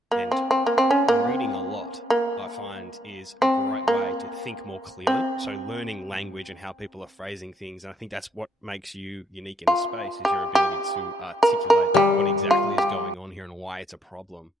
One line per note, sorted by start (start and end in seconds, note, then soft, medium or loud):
0.11 0.30 A#3 soft
0.32 0.47 C4 soft
0.51 0.63 C4 medium
0.66 0.77 A#3 soft
0.78 0.90 C4 medium
0.91 1.06 C#4 medium
1.08 1.26 A#3 medium
1.26 1.37 B3 medium
1.37 2.05 C4 medium
2.10 2.95 A#3 medium
2.95 3.39 G3 medium
3.42 3.84 C4 medium
3.88 5.05 A#3 medium
5.07 7.06 C4 medium
9.67 10.22 F4 soft
10.25 10.52 G4 medium
10.55 11.37 G4 medium
11.43 11.68 A#4 medium
11.70 11.95 A#4 medium
11.94 13.14 G3 soft
11.94 12.48 G4 medium
12.51 12.77 F4 medium
12.78 13.14 G4 medium